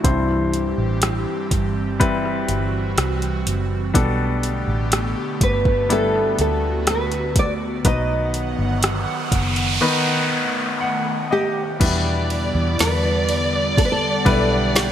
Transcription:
0.00 1.47 G2 medium
0.00 3.91 E3 medium
0.00 1.90 G3 medium
0.00 1.90 C4 medium
0.00 3.43 E4 medium
0.04 0.74 C2 medium
0.04 3.91 G3 medium
0.04 3.91 C4 medium
0.04 1.90 E4 medium
0.04 1.99 G4 medium
0.04 1.91 C5 medium
0.04 kick medium
0.04 closed hi-hat medium
0.54 closed hi-hat medium
0.78 1.24 A1 medium
1.02 cross-stick medium
1.02 closed hi-hat medium
1.51 2.45 G1 medium
1.51 kick medium
1.51 closed hi-hat medium
1.99 3.85 G3 medium
1.99 3.85 C4 medium
1.99 3.85 E4 medium
1.99 3.93 F#4 medium
1.99 3.85 B4 medium
1.99 kick medium
1.99 closed hi-hat medium
2.26 cross-stick soft
2.49 2.94 G1 medium
2.49 closed hi-hat medium
2.97 3.43 C2 medium
2.97 cross-stick medium
2.97 closed hi-hat medium
3.22 closed hi-hat soft
3.46 3.92 F#1 medium
3.46 closed hi-hat medium
3.94 4.64 B1 medium
3.94 5.37 B2 medium
3.94 7.81 D3 medium
3.94 5.79 G3 medium
3.94 7.81 A3 medium
3.94 5.80 B3 medium
3.94 7.81 B3 medium
3.94 5.80 D4 medium
3.94 5.88 G4 medium
3.94 5.80 A4 medium
3.94 kick medium
3.94 closed hi-hat medium
4.43 closed hi-hat medium
4.68 5.13 A1 medium
4.92 cross-stick medium
4.92 closed hi-hat medium
5.41 6.34 G1 medium
5.41 5.87 B4 medium
5.41 kick medium
5.41 closed hi-hat medium
5.65 kick medium
5.89 7.75 G3 medium
5.89 7.75 B3 medium
5.89 7.75 D4 medium
5.89 7.75 E4 medium
5.89 7.83 F#4 medium
5.89 6.40 A4 medium
5.89 closed hi-hat medium
6.16 cross-stick soft
6.39 7.81 D2 medium
6.39 6.90 A4 medium
6.39 closed hi-hat medium
6.87 7.39 B4 medium
6.87 cross-stick medium
6.87 closed hi-hat medium
7.12 closed hi-hat soft
7.36 7.52 D5 medium
7.36 kick medium
7.36 closed hi-hat medium
7.84 8.54 B1 medium
7.84 11.76 D#3 medium
7.84 9.71 F#3 medium
7.84 9.79 B3 medium
7.84 9.71 B3 medium
7.84 9.72 D#4 medium
7.84 9.72 B4 medium
7.84 9.78 D#5 loud
7.84 11.76 F#5 medium
7.84 kick medium
7.84 closed hi-hat medium
7.84 noise sweep medium
8.34 closed hi-hat medium
8.59 9.04 G1 medium
8.83 cross-stick loud
8.83 closed hi-hat medium
9.32 9.78 F#1 medium
9.32 kick medium
9.32 closed hi-hat medium
9.56 closed hi-hat soft
9.81 11.70 D#3 medium
9.81 11.78 A3 medium
9.81 11.70 B3 medium
9.81 11.71 D#4 medium
9.81 11.71 B4 medium
10.80 11.27 F#5 medium
11.31 12.80 G4 loud
11.31 11.77 D#5 medium
11.79 12.51 E2 medium
11.79 13.24 B2 medium
11.79 14.91 D3 medium
11.79 14.91 G3 medium
11.79 13.67 G3 medium
11.79 14.91 B3 medium
11.79 13.67 D4 medium
11.79 13.74 E4 medium
11.79 13.67 E4 medium
11.79 13.67 B4 medium
11.79 14.91 D5 medium
11.79 kick medium
11.79 crash medium
11.79 ride medium
12.30 ride medium
12.55 12.78 E2 loud
12.79 14.22 E2 medium
12.79 13.78 B4 loud
12.79 snare medium
12.79 ride medium
13.29 ride medium
13.77 13.84 A4 medium
13.77 14.91 F#5 medium
13.77 kick medium
13.77 ride medium
13.85 13.91 B4 medium
13.92 14.71 A4 medium
14.25 14.91 B1 medium
14.25 14.91 G3 medium
14.25 14.91 D4 medium
14.25 14.91 E4 medium
14.25 14.91 B4 medium
14.25 kick medium
14.25 ride medium
14.75 14.88 G4 medium
14.75 snare loud
14.75 ride medium

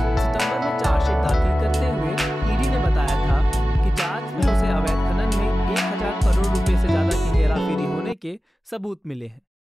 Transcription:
0.00 0.35 A1 loud
0.00 0.33 B2 medium
0.00 4.38 A3 medium
0.00 0.35 B3 medium
0.00 4.38 B3 medium
0.00 1.03 E4 medium
0.00 1.25 E4 medium
0.00 0.16 A4 medium
0.00 0.16 F#5 medium
0.00 1.31 G#5 medium
0.00 0.17 A5 medium
0.00 0.40 B5 medium
0.17 0.39 C#5 medium
0.17 0.38 E5 medium
0.17 0.38 A5 medium
0.17 kick medium
0.40 0.82 D5 medium
0.40 0.60 F#5 medium
0.40 0.82 B5 medium
0.40 clap loud
0.40 closed hi-hat medium
0.62 0.83 E5 medium
0.84 1.24 C#2 loud
0.84 1.06 C#5 medium
0.84 1.26 D5 medium
0.84 1.06 A5 medium
0.84 kick medium
0.84 closed hi-hat medium
1.07 1.50 A4 medium
1.07 1.49 F#5 medium
1.24 4.36 D3 medium
1.24 4.37 D4 medium
1.29 1.89 D2 loud
1.29 4.39 D3 medium
1.29 4.38 F#4 medium
1.29 4.40 F#4 medium
1.29 4.40 B4 medium
1.29 kick loud
1.29 closed hi-hat medium
1.34 4.41 E5 medium
1.74 closed hi-hat medium
1.97 2.06 A1 medium
2.19 2.28 A1 medium
2.19 clap loud
2.19 closed hi-hat medium
2.42 2.81 A1 medium
2.63 closed hi-hat medium
2.86 kick medium
3.08 3.48 F#1 medium
3.08 4.83 A5 medium
3.08 closed hi-hat medium
3.30 kick medium
3.53 3.73 A1 loud
3.53 closed hi-hat medium
3.75 kick medium
3.98 clap loud
3.98 closed hi-hat medium
4.38 7.50 F#3 medium
4.38 7.51 C#4 medium
4.42 4.82 F#1 loud
4.42 8.12 F#3 medium
4.42 8.12 A3 medium
4.42 8.12 E4 medium
4.42 8.12 F#4 medium
4.42 7.53 A4 medium
4.42 7.52 G#5 medium
4.42 kick loud
4.42 closed hi-hat medium
4.48 7.54 E5 medium
4.87 5.67 F#1 loud
4.87 7.02 C#6 medium
4.87 closed hi-hat medium
5.32 closed hi-hat medium
5.77 clap loud
5.77 closed hi-hat medium
5.99 6.08 G#1 soft
6.21 6.61 G#1 medium
6.21 kick loud
6.21 closed hi-hat medium
6.21 open hi-hat medium
6.33 closed hi-hat medium
6.44 closed hi-hat medium
6.55 closed hi-hat medium
6.66 6.88 C#4 medium
6.66 kick loud
6.66 closed hi-hat medium
6.89 7.09 F#2 loud
6.89 7.11 E4 medium
7.11 7.31 F#1 loud
7.11 7.32 F#4 medium
7.11 closed hi-hat medium
7.34 7.54 A1 medium
7.34 7.55 G#4 medium
7.34 kick medium
7.54 8.12 F#3 medium
7.54 8.12 C#4 medium
7.54 8.12 G#4 medium
7.54 7.77 A4 medium
7.54 8.12 A4 medium
7.59 8.12 B4 medium
7.78 8.12 F#4 medium

